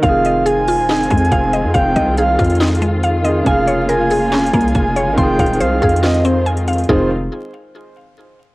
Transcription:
0.00 808-style bass F1, grand piano D#3 C4, string section D#3 G#3 C4 F4, synth pluck F5, soft synth lead F5, kick, closed hi-hat
0.05 grand piano F4 G#4
0.25 synth pluck D#5, closed hi-hat
0.46 synth pluck G#4, soft synth lead G#5, closed hi-hat
0.68 synth pluck F4, open hi-hat
0.78 808-style bass D#1
0.89 synth pluck D#4, snare, clap, closed hi-hat
0.94 808-style bass F1, closed hi-hat
1.03 closed hi-hat
1.10 808-style bass F2, synth pluck G#3, kick, closed hi-hat
1.18 closed hi-hat
1.25 closed hi-hat
1.32 808-style bass F1, synth pluck F5, kick, closed hi-hat
1.53 synth pluck D#5, closed hi-hat
1.64 808-style bass F2
1.74 808-style bass F1, synth pluck F5, soft synth lead G5, kick, closed hi-hat
1.96 808-style bass C2, synth pluck D#5, kick, closed hi-hat
2.18 synth pluck G#4, soft synth lead F5, closed hi-hat
2.39 808-style bass F2, synth pluck F4, kick, closed hi-hat
2.44 closed hi-hat
2.50 closed hi-hat
2.55 closed hi-hat
2.60 synth pluck D#4, snare, clap, closed hi-hat
2.68 closed hi-hat
2.75 closed hi-hat
2.82 synth pluck G#3, closed hi-hat
3.03 synth pluck F5, closed hi-hat
3.23 grand piano D#3 C4 F4, synth pluck D#5, closed hi-hat
3.28 grand piano G#4
3.41 grand piano C#3 A#3
3.46 808-style bass F1, string section C#3 G#3 A#3, grand piano F4, soft synth lead F5, synth pluck G#5, kick, closed hi-hat
3.51 grand piano G#4
3.67 synth pluck C#5, closed hi-hat
3.89 synth pluck A#4, soft synth lead G#5, closed hi-hat
4.10 synth pluck G#4, open hi-hat
4.32 synth pluck C#4, snare, clap, closed hi-hat
4.39 closed hi-hat
4.46 closed hi-hat
4.53 808-style bass C2, synth pluck A#3, kick, closed hi-hat
4.61 closed hi-hat
4.68 closed hi-hat
4.75 808-style bass F1, synth pluck G#5, kick, closed hi-hat
4.96 synth pluck C#5, closed hi-hat
5.07 808-style bass G#1
5.13 grand piano D#3 C4
5.17 808-style bass F1, string section D#3 C4, grand piano F4, soft synth lead G5, synth pluck C6, kick, closed hi-hat
5.23 grand piano G#4
5.39 808-style bass D#1, synth pluck F5, kick, closed hi-hat
5.46 closed hi-hat
5.53 closed hi-hat
5.60 808-style bass C2, synth pluck C5, soft synth lead F5, closed hi-hat
5.82 808-style bass F2, synth pluck G#4, kick, closed hi-hat
5.89 closed hi-hat
5.96 closed hi-hat
6.03 synth pluck F4, soft synth lead D#5, snare, clap, closed hi-hat
6.14 closed hi-hat
6.25 synth pluck C4, soft synth lead C5, closed hi-hat
6.46 synth pluck G#5, closed hi-hat
6.57 closed hi-hat
6.68 synth pluck F5, closed hi-hat
6.73 closed hi-hat
6.78 closed hi-hat
6.84 closed hi-hat
6.89 808-style bass F1, grand piano D#3 C4 F4 G#4, string section D#3 G#3 C4 F4, synth pluck D#4 F4 G#4, soft synth lead C5, kick, floor tom

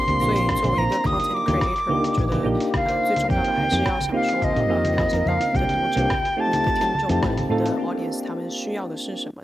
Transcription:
Already playing: flute C6
0.07 fretless electric bass D2, synth keys A#3 C4 D4 F4 G4, closed hi-hat, shaker
0.20 fretless electric bass A#1, synth keys A#3 C4 D4 F4 G4, low conga
0.36 closed hi-hat, shaker
0.49 kick, cross-stick, shaker
0.63 fretless electric bass A#1, synth keys A#3 C4 D4 F4 C5, closed hi-hat, low conga, shaker
0.77 fretless electric bass A#1, flute A#5
0.92 closed hi-hat, shaker
1.04 fretless electric bass D#2, synth keys A#3 D4 D#4 F4 G4, flute D#6, kick, low conga, shaker
1.20 closed hi-hat, shaker
1.35 flute D6
1.47 fretless electric bass D#2, synth keys A#3 D4 D#4 F4 G4, closed hi-hat, low conga, shaker
1.61 kick, cross-stick, shaker
1.76 closed hi-hat, shaker
1.88 synth keys A#3 D4 D#4 F4 G4, low conga
2.04 closed hi-hat, shaker
2.18 fretless electric bass A#1, kick, shaker
2.31 synth keys A#3 D4 D#4 F4 G4, cross-stick, closed hi-hat, low conga, shaker
2.43 fretless electric bass A#1, synth keys A#3 D4 D#4 F4 G4
2.60 closed hi-hat, shaker
2.74 flute F5, kick, cross-stick, low conga, shaker
2.87 synth keys A#3 D4 D#4 F4 C5, closed hi-hat, shaker
3.16 closed hi-hat, low conga, shaker
3.27 fretless electric bass F2, synth keys A#3 C4 D#4 F4 G4, flute G5, kick, shaker
3.44 closed hi-hat, shaker
3.57 low conga
3.71 fretless electric bass F2, synth keys A#3 C4 D#4 F4 G4, closed hi-hat, shaker
3.86 kick, cross-stick, shaker
4.00 closed hi-hat, low conga, shaker
4.12 synth keys A#3 C4 D#4 F4 G4, flute F5
4.29 closed hi-hat, shaker
4.42 flute D#5, kick, low conga, shaker
4.55 fretless electric bass A#2, synth keys A#3 C4 D#4 F4 G4, closed hi-hat, shaker
4.69 fretless electric bass F2, synth keys A#3 C4 D#4 F4 G4
4.85 closed hi-hat, low conga, shaker
4.98 kick, cross-stick, shaker
5.11 fretless electric bass F2, synth keys A#3 C4 D#4 F4 A#4, closed hi-hat, shaker
5.26 fretless electric bass F2, flute F5, low conga
5.41 closed hi-hat, shaker
5.52 fretless electric bass C2, synth keys A#3 C4 D4 F4 G4, flute G5, kick, shaker
5.69 closed hi-hat, low conga, shaker
5.95 fretless electric bass C2, synth keys A#3 C4 D4 F4 G4, closed hi-hat, shaker
6.10 kick, cross-stick, low conga, shaker
6.25 closed hi-hat, shaker
6.37 synth keys A3 C4 D#4 F4 G4, flute A5
6.53 closed hi-hat, low conga, shaker
6.67 kick, shaker
6.79 synth keys A3 C4 D#4 F4 G4, cross-stick, closed hi-hat, shaker
6.94 low conga
7.08 fretless electric bass F2, synth keys A3 C4 D#4 F4 G4, closed hi-hat, shaker
7.23 fretless electric bass A2, kick, cross-stick, shaker
7.37 closed hi-hat, low conga, shaker
7.49 fretless electric bass A2, synth keys A3 C4 D#4 F4 A4
7.66 closed hi-hat, shaker
7.76 synth keys A#3 C4 D4 F4, shaker
7.81 synth keys G4
7.94 shaker
8.22 shaker
8.35 shaker
8.50 shaker
8.78 shaker
8.91 shaker
9.06 shaker

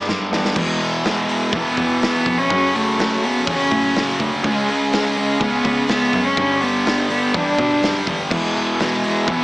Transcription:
Already playing: clean electric guitar B3 G4
0.07 cello F#2, overdriven electric guitar G2 D3 G3, clean electric guitar G3, snare
0.32 cello E2, overdriven electric guitar G2 D3 G3, clean electric guitar B3, snare
0.45 snare
0.56 cello E2 G#3, overdriven electric guitar E2 B2 E3, string section E3 E4 G#4 B4, kick, crash
0.80 overdriven electric guitar E2 B2 E3, open hi-hat
1.05 overdriven electric guitar E2 B2 E3, cello G#3, snare, open hi-hat
1.28 overdriven electric guitar E2 B2 E3, open hi-hat
1.52 cello E2 B3, overdriven electric guitar E2 B2 E3, kick, open hi-hat
1.77 cello E2, overdriven electric guitar E2 B2 E3, kick, open hi-hat
2.02 overdriven electric guitar E2 B2 E3, cello B3, snare, open hi-hat
2.26 overdriven electric guitar E2 B2 E3, cello F2, kick, open hi-hat
2.38 cello C#4
2.50 overdriven electric guitar F#2 C#3 F#3, cello F#2, string section F#3 F#4 A4 C#5, kick, open hi-hat
2.74 overdriven electric guitar F#2 C#3 F#3, cello A3, open hi-hat
2.98 overdriven electric guitar F#2 C#3 F#3, snare, open hi-hat
3.23 overdriven electric guitar F#2 C#3 F#3, cello B3, open hi-hat
3.47 cello E2 C#4, overdriven electric guitar F#2 C#3 F#3, kick, open hi-hat
3.71 overdriven electric guitar F#2 C#3 F#3, cello A2, kick, open hi-hat
3.95 overdriven electric guitar F#2 C#3 F#3, snare, open hi-hat
4.20 cello D2, overdriven electric guitar F#2 C#3 F#3, kick, open hi-hat
4.44 cello C#2 G#3, overdriven electric guitar C#3 G#3 C#4, string section C#3 C#4 G#4 F5, kick, open hi-hat
4.68 overdriven electric guitar C#3 G#3 C#4, open hi-hat
4.92 overdriven electric guitar C#3 G#3 C#4, cello G#3, snare, open hi-hat
5.17 overdriven electric guitar C#3 G#3 C#4, open hi-hat
5.40 cello C#2 B3, overdriven electric guitar C#3 G#3 C#4, kick, open hi-hat
5.65 cello C#2, overdriven electric guitar C#3 G#3 C#4, kick, open hi-hat
5.88 overdriven electric guitar C#3 G#3 C#4, cello B3, snare, open hi-hat
6.13 cello F#2, overdriven electric guitar C#3 G#3 C#4, kick, open hi-hat
6.25 cello C#4
6.37 overdriven electric guitar G2 D3 G3, cello G2, string section G3 D4 B4 G5, kick
6.62 overdriven electric guitar G2 D3 G3, cello B3, open hi-hat
6.86 overdriven electric guitar G2 D3 G3, snare, open hi-hat
7.10 overdriven electric guitar G2 D3 G3, cello B3, open hi-hat
7.34 cello E2 D4, overdriven electric guitar G2 D3 G3, kick, open hi-hat
7.59 overdriven electric guitar G2 D3 G3, cello B2, kick
7.82 cello F#2, overdriven electric guitar G2 D3 G3, snare, open hi-hat
8.07 cello E2, overdriven electric guitar G2 D3 G3, kick, open hi-hat
8.31 cello E2 G#3, overdriven electric guitar E2 B2 E3, string section E3 B3 G#4 E5, kick, crash
8.55 overdriven electric guitar E2 B2 E3, open hi-hat
8.79 overdriven electric guitar E2 B2 E3, cello G#3, snare, open hi-hat
9.04 overdriven electric guitar E2 B2 E3, open hi-hat
9.27 cello E2 B3, overdriven electric guitar E2 B2 E3, kick, open hi-hat

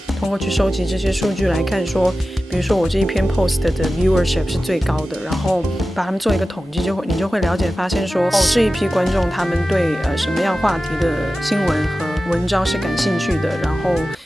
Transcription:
0.08 upright bass D2, snare, ride, high conga
0.24 hi-hat pedal, low conga
0.40 upright bass F2, reed electric piano C4 E4 G4 C5, ride, high conga
0.57 upright bass A1, reed electric piano C4 G4 A4, kick, ride
0.74 ride
0.89 hi-hat pedal
1.06 upright bass F1, kick, snare, ride
1.22 muted upright bass stroke, snare, ride, high conga, low conga
1.39 upright bass C2, ride, high conga
1.54 reed electric piano C4 E4 G4 C5, hi-hat pedal, low conga
1.71 ride
1.87 upright bass A1, ride
2.05 snare, ride
2.20 kick, hi-hat pedal
2.37 muted upright bass stroke, kick, ride
2.52 upright bass C2, ride
2.69 kick, snare, ride, high conga
2.84 upright bass F1, hi-hat pedal, low conga
3.01 reed electric piano C4 E4 G4 A4, ride, high conga
3.17 upright bass F1, reed electric piano C4 E4 G4 A4, kick, ride
3.34 ride
3.50 hi-hat pedal
3.67 upright bass E1, kick, snare, ride
3.82 snare, ride, high conga, low conga
4.00 upright bass F1, ride, high conga
4.15 reed electric piano C4 E4 G4 A4, hi-hat pedal, low conga
4.33 ride
4.48 upright bass E1, ride
4.66 muted upright bass stroke, ride
4.81 upright bass C2, kick, hi-hat pedal
4.98 ride
5.14 muted upright bass stroke, ride
5.30 upright bass D2, snare, ride, high conga
5.46 hi-hat pedal, low conga
5.63 upright bass F2, reed electric piano C4 E4 G4 C5, ride, high conga
5.79 upright bass F2, reed electric piano E4 F4 A4, kick, snare, high conga
6.29 upright bass F2, reed electric piano E4 F4 A4, kick, snare, high conga
6.77 upright bass F2, reed electric piano E4 F4 A4, kick, snare, high conga
7.09 upright bass F2, reed electric piano E4 F4 A4, kick, snare, high conga
7.42 upright bass F2, reed electric piano E4 F4 A4, kick, snare, high conga
7.59 upright bass F2, reed electric piano E4 F4 A4, kick, snare, high conga
7.92 upright bass F2, reed electric piano E4 F4 A4, kick, snare, high conga
8.10 bass clarinet C3, muted trumpet D#4
8.40 upright bass F1, reed electric piano C4 D#4 G4 A4, kick, ride
8.57 upright bass F1
8.73 upright bass F2, bass clarinet C3, muted trumpet F4, hi-hat pedal, ride
8.91 snare, ride
9.06 upright bass F1, snare, ride
9.23 kick
9.38 bass clarinet D#3, muted trumpet G4, muted upright bass stroke, snare, hi-hat pedal, ride
9.54 upright bass F2, ride
9.72 ride
10.03 upright bass D#2, bass clarinet F3, reed electric piano C4 D#4 G4 C5, muted trumpet A4, kick, hi-hat pedal, ride
10.21 bass clarinet A3, muted trumpet C5, ride
10.36 muted upright bass stroke, snare, ride
10.54 upright bass F1
10.69 bass clarinet D3, muted trumpet F4, hi-hat pedal, ride
10.86 ride
11.02 upright bass A#1, reed electric piano C4 D4 F4 G4, kick, ride
11.35 bass clarinet D3, muted trumpet G4, hi-hat pedal, ride
11.52 ride
11.67 upright bass G2, snare, ride
11.84 kick
12.00 bass clarinet F3, muted trumpet A4, hi-hat pedal, ride
12.17 kick
12.32 upright bass A#1, ride
12.65 bass clarinet G3, reed electric piano C4 D4 F4 G4, muted trumpet A#4, kick, hi-hat pedal, ride
12.82 bass clarinet A#3, muted trumpet D5, ride
12.98 upright bass A#2, snare, ride
13.30 upright bass G2, bass clarinet D#3, muted trumpet G4, hi-hat pedal, ride
13.49 snare
13.63 upright bass C2, reed electric piano A#3 D4 D#4 G4, kick, ride
13.80 upright bass C2
13.96 upright bass C3, bass clarinet D#3, muted trumpet A4, hi-hat pedal, ride

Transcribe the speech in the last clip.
通过去收集这些数据来看，说，比如说我这一篇 post 的 viewership 是最高的，然后把他们做一个统计，就会你就会了解发现说，哦，这一批观众他们对呃什么样话题的新闻和文章是感兴趣的，然后